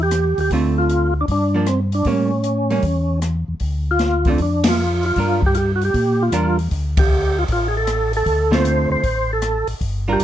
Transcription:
Already playing: tonewheel organ E2
0.03 tonewheel organ G4
0.11 cross-stick, closed hi-hat
0.38 tonewheel organ D#2 G4, open hi-hat
0.50 tonewheel organ D2, hollow-body jazz guitar D3 A3 C4 F4, kick, open hi-hat
0.78 tonewheel organ F4
0.89 closed hi-hat
1.21 tonewheel organ D4
1.28 tonewheel organ G2 D4, kick, open hi-hat
1.54 hollow-body jazz guitar F3 A#3 D4
1.66 tonewheel organ C4, cross-stick, closed hi-hat
1.92 tonewheel organ D4, open hi-hat
2.05 tonewheel organ A2 C#4, hollow-body jazz guitar G3 A#3 C#4, kick, open hi-hat
2.44 closed hi-hat
2.70 hollow-body jazz guitar G3 A#3 C#4, open hi-hat
2.82 tonewheel organ E2, kick, open hi-hat
3.22 cross-stick, closed hi-hat
3.48 tonewheel organ E2
3.60 tonewheel organ D2, kick, open hi-hat
3.91 tonewheel organ F4
3.99 snare, closed hi-hat
4.25 hollow-body jazz guitar D3 A3 C4 F4, kick, open hi-hat
4.30 tonewheel organ D4
4.38 tonewheel organ F2, kick, open hi-hat
4.42 tonewheel organ D4
4.64 snare, ride
4.69 tonewheel organ F4
5.03 tonewheel organ F4, open hi-hat
5.16 tonewheel organ G2, hollow-body jazz guitar G3 D4 F4 A#4, kick, open hi-hat
5.42 tonewheel organ G4, kick
5.55 tonewheel organ F4 G4, closed hi-hat
5.76 tonewheel organ F#4
5.81 tonewheel organ G4, open hi-hat
5.94 tonewheel organ A#2, kick, open hi-hat
6.22 tonewheel organ F4
6.32 tonewheel organ E2, hollow-body jazz guitar G3 D4 F4 A#4, cross-stick, closed hi-hat
6.59 open hi-hat
6.71 tonewheel organ D2, kick, open hi-hat
6.97 tonewheel organ G4, kick, ride
7.39 tonewheel organ F4
7.48 tonewheel organ A1, kick, open hi-hat
7.52 tonewheel organ F4
7.68 tonewheel organ G#4
7.77 tonewheel organ A4
7.87 cross-stick, closed hi-hat
8.13 tonewheel organ A4, open hi-hat
8.26 tonewheel organ D2, kick, open hi-hat
8.51 hollow-body jazz guitar D3 A3 C4 F4, tonewheel organ C5, snare
8.65 closed hi-hat
8.90 tonewheel organ D2 C5
9.03 tonewheel organ A1, kick, open hi-hat
9.33 tonewheel organ A4
9.42 cross-stick, closed hi-hat
9.67 tonewheel organ A1, open hi-hat
9.81 tonewheel organ G1, kick, open hi-hat
10.08 hollow-body jazz guitar G3 D4 F4 A#4
10.13 tonewheel organ G4
10.20 tonewheel organ F1, closed hi-hat

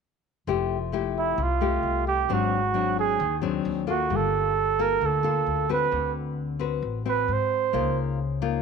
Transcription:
0.47 upright bass F1, nylon-string guitar F3 A3 E4 G4
0.92 nylon-string guitar A3 E4 G4
1.19 flugelhorn E4
1.38 upright bass C2, nylon-string guitar C3
1.42 flugelhorn F4
1.61 nylon-string guitar A3 G4
1.83 upright bass C2
2.08 flugelhorn G4
2.28 upright bass G#1, nylon-string guitar G#2 F#3 C4 D4
2.33 flugelhorn F#4
2.74 nylon-string guitar F#3 C4 D4
2.99 flugelhorn G#4
3.20 upright bass D#2, nylon-string guitar D#3
3.42 nylon-string guitar F#3 C4 D4
3.65 upright bass D#2
3.87 nylon-string guitar A#3 F4 A4, flugelhorn F#4
4.10 upright bass G1, nylon-string guitar G3
4.16 flugelhorn A4
4.79 nylon-string guitar A#3 F4 A4, flugelhorn A#4
5.01 upright bass D2, nylon-string guitar D3
5.06 flugelhorn A4
5.23 nylon-string guitar A#3 F4 A4
5.46 upright bass D2
5.69 nylon-string guitar C4 F#4 B4, flugelhorn B4
5.91 upright bass D2, nylon-string guitar D3
6.59 nylon-string guitar C4 F#4 B4
6.82 upright bass A1
7.05 nylon-string guitar C4 F#4, flugelhorn B4
7.28 upright bass G#2
7.33 flugelhorn C5
7.73 upright bass C#2, nylon-string guitar C#3 A#3 D#4 F4
8.42 nylon-string guitar A#3 D#4 F4

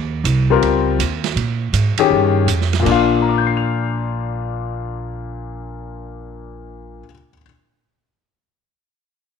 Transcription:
Already playing: upright bass D#2
0.24 upright bass C2, hi-hat pedal, ride
0.50 grand piano G3 C4 F4 A#4
0.62 upright bass C#2, ride
0.99 upright bass D#2, hi-hat pedal, ride
1.24 snare, ride
1.36 upright bass A#2, ride
1.73 upright bass G#2, hi-hat pedal, ride
1.97 grand piano D#3 C#4 G4 G#4, muted upright bass stroke, ride
2.10 upright bass G2
2.47 upright bass F2, hi-hat pedal, ride
2.61 snare
2.73 snare, ride
2.79 grand piano A#2 A#3
2.85 upright bass A#1, grand piano D4 F4, kick, crash
2.92 grand piano F5
3.22 grand piano A#5
3.29 grand piano D6
3.38 grand piano G6
3.47 grand piano C7
3.57 grand piano F7

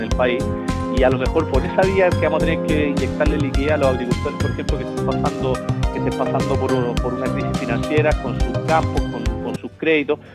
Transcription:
0.11 fm bass F1, synth pluck F3, analog synth pad F3 G#3 C4, tine electric piano C4 F4 G#4 C5, soft synth lead C5, kick, closed hi-hat
0.40 fm bass F1, synth pluck G#3, closed hi-hat
0.68 fm bass F1, synth pluck C4, soft synth lead C5, snare, closed hi-hat
0.97 fm bass F2, synth pluck G#4, kick, closed hi-hat
1.11 mid tom
1.26 fm bass F1, soft synth lead A#4, synth pluck F5, kick, closed hi-hat
1.40 mid tom
1.54 fm bass F1, synth pluck G#5, kick, closed hi-hat
1.69 soft synth lead A#4
1.83 fm bass F1, synth pluck C6, snare, closed hi-hat
2.12 fm bass G1, soft synth lead C5, synth pluck G#6, closed hi-hat, mid tom, cowbell
2.40 fm bass F1, synth pluck F3, tine electric piano C4 F4 G#4 C5, analog synth pad D4, closed hi-hat
2.68 fm bass F1, synth pluck G#3, closed hi-hat
2.97 fm bass F1, synth pluck C4, snare, closed hi-hat
3.26 fm bass F2, synth pluck G#4, kick, closed hi-hat, cowbell
3.40 mid tom
3.54 fm bass F1, synth pluck F5, kick, closed hi-hat
3.69 mid tom
3.83 fm bass F1, synth pluck G#5, closed hi-hat
4.11 fm bass F1, synth pluck C6, snare, closed hi-hat
4.40 fm bass A#1, synth pluck G#6, closed hi-hat, mid tom, cowbell
4.69 fm bass C2, synth pluck D#3 D#5, analog synth pad D#3 G3 C4, tine electric piano C4 D#4 G4 C5, kick, closed hi-hat
4.97 fm bass C2, synth pluck G3, soft synth lead G4, closed hi-hat
5.12 fm bass C2, synth pluck F5
5.26 synth pluck C4 D#5, snare, closed hi-hat
5.40 fm bass C2
5.54 synth pluck G4 D#5, closed hi-hat
5.69 fm bass C3, mid tom
5.83 soft synth lead A#4, synth pluck D#5 F5, kick, closed hi-hat
5.97 fm bass C2
6.12 synth pluck G5, closed hi-hat
6.26 fm bass C3, synth pluck D#5
6.40 fm bass C2, soft synth lead C5, synth pluck D#5 C6, snare, closed hi-hat
6.55 mid tom
6.69 fm bass C3, synth pluck G6, closed hi-hat, cowbell
6.97 fm bass C2, synth pluck D#3 D#5, tine electric piano C4 D#4 G4 C5, soft synth lead D5, kick, closed hi-hat
7.26 fm bass C2, synth pluck G3, closed hi-hat, cowbell
7.40 fm bass C2, synth pluck F5
7.54 synth pluck C4 D#5, snare, closed hi-hat
7.69 fm bass C2
7.83 synth pluck G4 D#5, closed hi-hat
7.97 fm bass C3, mid tom
8.11 synth pluck D#5 F5, kick, closed hi-hat
8.26 fm bass C2
8.40 tine electric piano C4 D#4 G4 C5, synth pluck G5, kick, closed hi-hat
8.54 fm bass C3, synth pluck D#5, mid tom
8.68 fm bass C2, synth pluck C6, snare, closed hi-hat
8.83 mid tom
8.97 fm bass C3, synth pluck C5 G6, kick, closed hi-hat
9.26 fm bass F1, synth pluck F3, analog synth pad F3 G#3 C4, tine electric piano C4 F4 G#4 C5, kick, closed hi-hat

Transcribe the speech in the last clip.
el país. Y a lo mejor por esa vía que vamos a tener que inyectarle liquidez a los agricultores, por ejemplo, que estén pasando, que estén pasando por, una crisis financiera con sus campos, con, sus créditos.